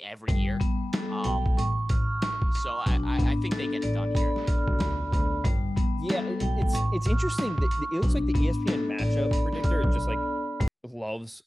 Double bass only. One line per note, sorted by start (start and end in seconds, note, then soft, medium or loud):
0.28 0.55 G1 loud
1.25 1.56 B1 medium
1.57 1.84 A1 loud
1.90 2.33 A1 medium
2.86 3.13 B1 loud
3.19 3.35 A1 medium
3.83 4.10 A1 medium
4.68 4.78 B1 medium
4.80 5.06 D2 loud
5.12 5.39 D2 medium
5.44 5.71 G1 loud
6.41 6.73 B1 medium
6.73 7.00 A1 loud
7.06 7.49 A1 medium
8.03 8.29 B1 loud
8.35 8.51 A1 medium
8.99 9.26 A1 medium
9.84 9.94 B1 medium
10.60 10.68 G1 loud